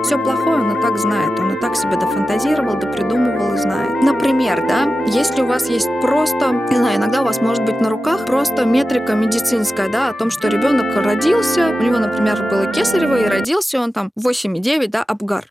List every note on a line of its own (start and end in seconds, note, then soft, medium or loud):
0.00 1.56 A2 medium
0.00 1.57 C6 medium
0.07 0.23 C4 soft
0.07 0.23 A4 soft
0.07 0.24 C5 medium
0.23 0.42 A3 soft
0.23 0.43 F4 medium
0.23 0.42 A4 soft
0.40 0.57 C4 soft
0.40 0.59 A4 soft
0.40 0.60 C5 soft
0.56 0.76 A3 medium
0.56 0.77 F4 soft
0.56 0.77 A4 soft
0.74 0.92 C4 medium
0.74 0.91 A4 soft
0.74 0.92 C5 soft
0.91 1.10 A3 medium
0.91 1.10 F4 soft
0.91 1.12 A4 medium
1.08 1.26 C4 soft
1.08 1.27 A4 soft
1.08 1.28 C5 soft
1.24 1.44 A3 medium
1.24 1.44 F4 medium
1.24 1.43 A4 soft
1.42 1.59 C4 soft
1.42 1.59 A4 medium
1.42 1.60 C5 soft
1.59 3.70 D2 medium
1.59 1.79 A#3 medium
1.59 1.79 F4 medium
1.59 1.79 D5 medium
1.59 2.31 A5 loud
1.78 1.96 D4 soft
1.78 1.97 D4 medium
1.78 1.96 A#4 medium
1.94 2.13 A#3 medium
1.94 2.13 F4 medium
1.94 2.13 D5 soft
2.11 2.27 D4 soft
2.11 2.28 D4 soft
2.11 2.27 A#4 medium
2.28 2.46 A#3 medium
2.28 2.47 F4 medium
2.28 2.47 D5 soft
2.28 2.97 G5 medium
2.44 2.61 D4 medium
2.44 2.64 D4 medium
2.44 2.65 A#4 medium
2.59 2.80 A#3 medium
2.59 2.80 F4 soft
2.63 2.83 D5 medium
2.78 2.95 D4 medium
2.78 2.96 D4 soft
2.78 2.97 A#4 soft
2.95 3.16 A#3 medium
2.95 3.16 F4 medium
2.95 3.18 D5 medium
2.95 3.75 F5 medium
3.15 3.36 D4 soft
3.15 3.35 D4 medium
3.15 3.37 A#4 soft
3.33 3.55 A#3 medium
3.33 3.54 F4 medium
3.33 3.58 D5 medium
3.53 3.71 D4 medium
3.53 3.73 D4 medium
3.57 3.74 A#4 soft
3.72 5.75 E2 medium
3.72 3.94 A#3 medium
3.72 3.92 G4 medium
3.72 3.96 A#4 medium
3.72 4.47 A#5 medium
3.90 4.11 C4 soft
3.90 4.10 E4 medium
3.95 4.15 C5 medium
4.08 4.27 A#3 medium
4.08 4.27 G4 medium
4.14 4.32 A#4 soft
4.26 4.42 C4 soft
4.26 4.42 E4 soft
4.31 4.46 C5 medium
4.43 4.61 A#3 medium
4.43 4.61 G4 medium
4.43 5.11 A5 medium
4.48 4.66 A#4 medium
4.59 4.79 C4 medium
4.59 4.78 E4 medium
4.65 4.85 C5 soft
4.77 4.95 A#3 medium
4.77 4.94 G4 soft
4.84 5.01 A#4 soft
4.93 5.09 C4 medium
4.93 5.09 E4 soft
5.00 5.14 C5 soft
5.09 5.27 A#3 medium
5.09 5.29 G4 soft
5.09 5.54 G5 medium
5.15 5.35 A#4 medium
5.26 5.45 C4 soft
5.26 5.45 E4 soft
5.33 5.50 C5 soft
5.43 5.62 A#3 soft
5.43 5.62 G4 medium
5.49 5.66 A#4 soft
5.60 5.77 C4 soft
5.60 5.78 E4 soft
5.64 5.80 C5 soft
5.77 6.52 F2 medium
5.77 6.50 C4 medium
5.77 6.51 F4 medium
5.77 6.53 A5 medium
5.82 6.54 C5 medium
6.48 7.26 A#2 medium
6.48 7.08 A#3 soft
6.48 7.27 D4 soft
6.48 7.29 G5 medium
6.52 7.27 D5 soft
7.24 7.88 C3 medium
7.24 8.06 A#3 soft
7.24 8.07 C#4 soft
7.24 7.89 C5 soft
7.24 8.06 E5 medium
8.04 10.06 F2 soft
8.04 10.09 A3 soft
8.04 10.10 C4 soft
8.04 8.78 C5 soft
8.04 9.64 F5 medium
8.86 9.29 A4 soft
9.28 9.64 A#4 medium
9.64 10.05 C5 medium
10.04 10.40 D5 soft
10.40 12.69 F2 medium
10.40 10.64 A3 medium
10.40 10.83 D4 medium
10.40 11.14 A4 medium
10.40 10.64 F5 soft
10.62 10.83 C4 soft
10.62 10.84 A5 medium
10.81 11.03 A3 soft
10.81 11.20 C4 medium
10.81 10.99 F5 soft
10.97 11.19 C4 soft
10.97 11.18 A5 soft
11.19 11.39 A3 soft
11.19 11.57 D4 medium
11.19 11.90 G4 medium
11.19 11.38 F5 soft
11.36 11.58 C4 soft
11.36 11.59 A5 soft
11.56 11.76 A3 soft
11.56 11.94 C4 medium
11.56 11.75 F5 soft
11.74 11.91 C4 soft
11.74 11.93 A5 soft
11.91 12.13 A3 soft
11.91 12.73 A3 medium
11.91 12.74 F4 medium
11.91 12.12 F5 soft
12.11 12.34 C4 soft
12.11 12.34 A5 soft
12.32 12.55 A3 soft
12.32 12.54 F5 soft
12.53 12.73 C4 soft
12.53 12.72 A5 soft
12.72 13.45 E2 medium
12.72 13.45 G3 medium
12.72 12.94 A#3 soft
12.72 13.45 A#4 medium
12.72 12.96 G5 medium
12.93 13.11 C4 soft
12.93 13.14 E5 soft
13.10 13.29 A#3 medium
13.10 13.33 G5 soft
13.28 13.45 C4 soft
13.28 13.45 E5 soft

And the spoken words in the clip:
Все плохое он и так знает, он и так себе дофантазировал, допридумывал и знает. Например, да, если у вас есть просто, не знаю, иногда у вас может быть на руках просто метрика медицинская, да, о том, что ребенок родился, у него, например, было кесарево, и родился он там 8,9, да, обгар.